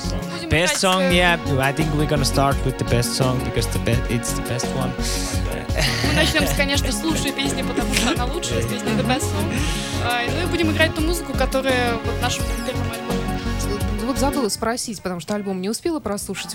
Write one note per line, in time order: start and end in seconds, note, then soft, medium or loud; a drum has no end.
0.00 0.17 F3 loud
0.00 0.40 C#4 medium
0.00 0.40 F4 medium
0.00 0.40 G#4 medium
0.00 0.40 C#5 medium
0.04 0.18 F#1 medium
0.04 closed hi-hat medium
0.22 0.34 F3 loud
0.22 closed hi-hat medium
0.75 clap medium
0.93 clap loud
1.10 1.24 F#1 loud
1.10 1.23 F#3 medium
1.10 1.16 F#3 medium
1.10 6.71 A#3 medium
1.10 14.46 C#4 medium
1.10 2.12 C#4 medium
1.10 2.12 F#4 medium
1.10 6.71 F#4 medium
1.10 2.12 A#4 medium
1.10 2.12 C#5 loud
1.10 kick loud
1.10 closed hi-hat loud
1.10 crash loud
1.10 cabasa medium
1.28 1.35 A#3 loud
1.28 cabasa medium
1.45 1.59 F#1 medium
1.45 1.58 C#4 medium
1.45 1.51 C#4 medium
1.45 closed hi-hat medium
1.63 1.71 F#4 medium
1.63 closed hi-hat medium
1.63 cabasa medium
1.80 2.08 F#1 loud
1.80 1.86 F#3 medium
1.80 1.93 A#4 loud
1.80 snare loud
1.80 closed hi-hat medium
1.80 cabasa medium
1.98 2.11 F#3 medium
1.98 2.07 F#4 medium
1.98 cabasa medium
2.16 2.43 F#1 loud
2.16 2.29 A#3 loud
2.16 3.88 C#4 medium
2.16 3.88 F#4 medium
2.16 3.88 A#4 medium
2.16 3.88 C#5 medium
2.16 open hi-hat medium
2.34 2.43 F#3 medium
2.34 2.46 C#4 medium
2.34 closed hi-hat medium
2.34 cabasa medium
2.51 2.65 F#1 medium
2.51 2.57 F#3 medium
2.51 2.68 F#4 medium
2.51 kick loud
2.51 closed hi-hat medium
2.51 cabasa medium
2.69 2.76 A#4 loud
2.69 cabasa soft
2.86 3.00 F#1 medium
2.86 2.99 F#3 medium
2.86 2.92 C#4 medium
2.86 closed hi-hat loud
3.04 3.12 A#3 medium
3.04 closed hi-hat medium
3.04 cabasa medium
3.22 3.49 C#2 loud
3.22 3.27 F#3 medium
3.22 3.34 C#4 loud
3.22 snare loud
3.22 closed hi-hat loud
3.22 cabasa medium
3.40 3.52 F#4 medium
3.40 3.49 F#4 medium
3.40 cabasa soft
3.57 3.84 F#1 medium
3.57 3.65 A#4 loud
3.57 open hi-hat medium
3.75 3.87 F#3 medium
3.75 3.84 F#3 medium
3.75 closed hi-hat medium
3.75 cabasa medium
3.92 4.06 F#1 loud
3.92 4.05 F#3 medium
3.92 3.98 F#3 medium
3.92 4.94 C#4 medium
3.92 4.94 F#4 medium
3.92 4.94 A#4 medium
3.92 4.94 C#5 loud
3.92 kick loud
3.92 closed hi-hat loud
3.92 cabasa medium
4.10 4.18 A#3 loud
4.10 cabasa soft
4.28 4.41 F#1 medium
4.28 4.33 C#4 medium
4.28 4.40 C#4 medium
4.28 closed hi-hat medium
4.45 4.53 F#4 medium
4.45 closed hi-hat medium
4.45 cabasa medium
4.63 4.90 F#1 loud
4.63 4.68 F#3 medium
4.63 4.76 A#4 loud
4.63 snare loud
4.63 closed hi-hat medium
4.63 cabasa medium
4.81 4.93 F#3 medium
4.81 4.90 F#4 medium
4.81 cabasa medium
4.98 5.25 F#1 loud
4.98 5.11 A#3 loud
4.98 5.83 C#4 medium
4.98 5.83 F#4 medium
4.98 5.83 A#4 medium
4.98 5.83 C#5 medium
4.98 open hi-hat medium
5.16 5.25 F#3 medium
5.16 5.29 C#4 medium
5.16 closed hi-hat medium
5.16 cabasa medium
5.33 5.47 F#1 medium
5.33 5.39 F#3 medium
5.33 5.50 F#4 medium
5.33 kick loud
5.33 closed hi-hat medium
5.33 cabasa medium
5.51 5.59 A#4 loud
5.51 cabasa medium
5.69 5.83 F#1 medium
5.69 5.81 F#3 medium
5.69 5.74 C#4 medium
5.69 kick loud
5.69 closed hi-hat loud
5.86 5.94 A#3 medium
5.86 6.00 C#4 loud
5.86 6.00 F#4 medium
5.86 6.00 A#4 medium
5.86 6.00 D#5 loud
5.86 closed hi-hat medium
5.86 cabasa medium
6.04 6.31 C#2 loud
6.04 6.10 F#3 medium
6.04 6.17 C#4 loud
6.04 6.71 C#4 medium
6.04 6.71 F#4 medium
6.04 6.71 A#4 medium
6.04 6.71 C#5 loud
6.04 snare loud
6.04 closed hi-hat medium
6.04 cabasa medium
6.22 6.34 F#4 medium
6.22 6.31 F#4 medium
6.22 cabasa soft
6.39 6.67 F#1 medium
6.39 6.47 A#4 loud
6.39 kick medium
6.39 open hi-hat medium
6.57 6.70 F#3 medium
6.57 6.66 F#3 medium
6.57 closed hi-hat medium
6.57 cabasa medium
6.75 6.88 F#1 loud
6.75 6.80 C#3 medium
6.75 6.87 F3 medium
6.75 12.36 G#3 medium
6.75 7.77 C#4 medium
6.75 12.36 F4 medium
6.75 7.77 F4 medium
6.75 7.77 G#4 medium
6.75 7.77 C#5 medium
6.75 kick loud
6.75 closed hi-hat medium
6.75 cabasa medium
6.92 7.00 G#3 loud
6.92 cabasa soft
7.10 7.24 F#1 medium
7.10 7.16 G#3 medium
7.10 7.23 C#4 medium
7.10 closed hi-hat medium
7.27 7.35 F4 medium
7.27 closed hi-hat medium
7.27 cabasa medium
7.45 7.72 F#1 loud
7.45 7.51 C#3 medium
7.45 7.58 G#4 loud
7.45 snare loud
7.45 closed hi-hat medium
7.45 cabasa medium
7.63 7.76 F3 medium
7.63 7.72 C#4 medium
7.63 cabasa soft
7.81 8.08 F#1 loud
7.81 7.93 G#3 loud
7.81 9.53 C#4 medium
7.81 9.53 F4 medium
7.81 9.53 G#4 medium
7.81 9.53 C#5 medium
7.81 open hi-hat medium
7.98 8.07 C#3 medium
7.98 8.11 C#4 medium
7.98 closed hi-hat medium
7.98 cabasa medium
8.16 8.30 F#1 medium
8.16 8.22 C#3 medium
8.16 8.33 F4 medium
8.16 kick loud
8.16 closed hi-hat loud
8.16 cabasa medium
8.34 8.41 G#4 loud
8.34 cabasa soft
8.51 8.65 F#1 medium
8.51 8.64 F3 medium
8.51 8.57 G#3 medium
8.51 closed hi-hat medium
8.69 8.77 G#3 medium
8.69 closed hi-hat medium
8.69 cabasa medium
8.87 9.14 C#2 loud
8.87 8.92 C#3 medium
8.87 8.99 C#4 loud
8.87 snare loud
8.87 closed hi-hat medium
8.87 cabasa medium
9.04 9.13 C#4 medium
9.04 9.17 F4 medium
9.04 cabasa soft
9.22 9.49 F#1 medium
9.22 9.29 G#4 loud
9.22 open hi-hat medium
9.39 9.49 C#3 medium
9.39 9.52 F3 medium
9.39 closed hi-hat medium
9.39 cabasa medium
9.57 9.71 F#1 loud
9.57 9.63 C#3 medium
9.57 9.70 F3 medium
9.57 10.59 C#4 loud
9.57 10.59 F4 medium
9.57 10.59 G#4 medium
9.57 10.59 C#5 loud
9.57 kick loud
9.57 closed hi-hat medium
9.57 cabasa medium
9.74 9.82 G#3 loud
9.74 cabasa soft
9.93 10.06 F#1 medium
9.93 9.98 G#3 medium
9.93 10.05 C#4 medium
9.93 closed hi-hat medium
10.10 10.18 F4 medium
10.10 closed hi-hat medium
10.10 cabasa medium
10.28 10.55 F#1 loud
10.28 10.33 C#3 medium
10.28 10.40 G#4 loud
10.28 snare loud
10.28 closed hi-hat medium
10.28 cabasa medium
10.45 10.58 F3 medium
10.45 10.55 C#4 medium
10.45 cabasa medium
10.63 10.90 F#1 loud
10.63 10.75 G#3 loud
10.63 11.48 C#4 medium
10.63 11.48 F4 medium
10.63 11.48 G#4 medium
10.63 11.48 C#5 medium
10.63 open hi-hat medium
10.81 10.90 C#3 medium
10.81 10.93 C#4 medium
10.81 closed hi-hat medium
10.81 cabasa medium
10.98 11.12 F#1 medium
10.98 11.04 C#3 medium
10.98 11.15 F4 medium
10.98 kick loud
10.98 closed hi-hat medium
10.98 cabasa medium
11.16 11.24 G#4 loud
11.16 cabasa soft
11.34 11.47 F#1 medium
11.34 11.46 F3 medium
11.34 11.43 G#3 medium
11.34 kick loud
11.34 closed hi-hat medium
11.51 11.59 G#3 medium
11.51 closed hi-hat medium
11.51 cabasa medium
11.69 11.96 F#1 loud
11.69 11.83 C#3 medium
11.69 11.82 C#4 loud
11.69 12.00 C#4 medium
11.69 12.00 F4 medium
11.69 12.00 G#4 medium
11.69 12.00 C#5 loud
11.69 snare loud
11.69 closed hi-hat medium
11.69 cabasa medium
11.87 11.96 G#3 medium
11.87 11.99 F4 medium
11.87 cabasa soft
12.04 12.31 F#1 medium
12.04 12.36 C#4 medium
12.04 12.13 C#4 loud
12.04 12.36 F4 medium
12.04 12.12 G#4 loud
12.04 12.35 G#4 medium
12.04 12.36 C#5 loud
12.04 kick medium
12.04 open hi-hat medium
12.22 12.31 C#3 loud
12.22 12.34 F3 medium
12.22 closed hi-hat medium
12.22 cabasa medium
12.39 12.53 F#1 loud
12.39 12.52 F#3 medium
12.39 12.45 F#3 medium
12.39 14.46 A#3 medium
12.39 13.41 C#4 medium
12.39 13.41 F#4 medium
12.39 14.46 F#4 medium
12.39 13.41 A#4 medium
12.39 13.41 C#5 loud
12.39 kick loud
12.39 closed hi-hat medium
12.39 cabasa medium
12.57 12.65 A#3 loud
12.57 cabasa medium
12.75 12.89 F#1 medium
12.75 12.87 C#4 medium
12.75 12.80 C#4 medium
12.75 closed hi-hat medium
12.93 13.00 F#4 medium
12.93 closed hi-hat medium
12.93 cabasa medium
13.10 13.37 F#1 loud
13.10 13.16 F#3 medium
13.10 13.23 A#4 loud
13.10 snare loud
13.10 closed hi-hat medium
13.10 cabasa medium
13.28 13.40 F#3 medium
13.28 13.37 F#4 medium
13.28 cabasa soft
13.45 13.73 F#1 loud
13.45 13.58 A#3 loud
13.45 14.46 C#4 medium
13.45 14.46 F#4 medium
13.45 14.46 A#4 medium
13.45 14.46 C#5 medium
13.45 open hi-hat medium
13.63 13.72 F#3 medium
13.63 13.76 C#4 medium
13.63 closed hi-hat medium
13.63 cabasa medium
13.81 13.94 F#1 medium
13.81 13.86 F#3 medium
13.81 13.98 F#4 medium
13.81 kick loud
13.81 closed hi-hat medium
13.81 cabasa medium
13.98 14.06 A#4 loud
13.98 cabasa soft
14.16 14.30 F#1 medium
14.16 14.29 F#3 medium
14.16 14.22 C#4 medium
14.16 closed hi-hat medium
14.33 14.41 A#3 medium
14.33 closed hi-hat medium
14.33 cabasa medium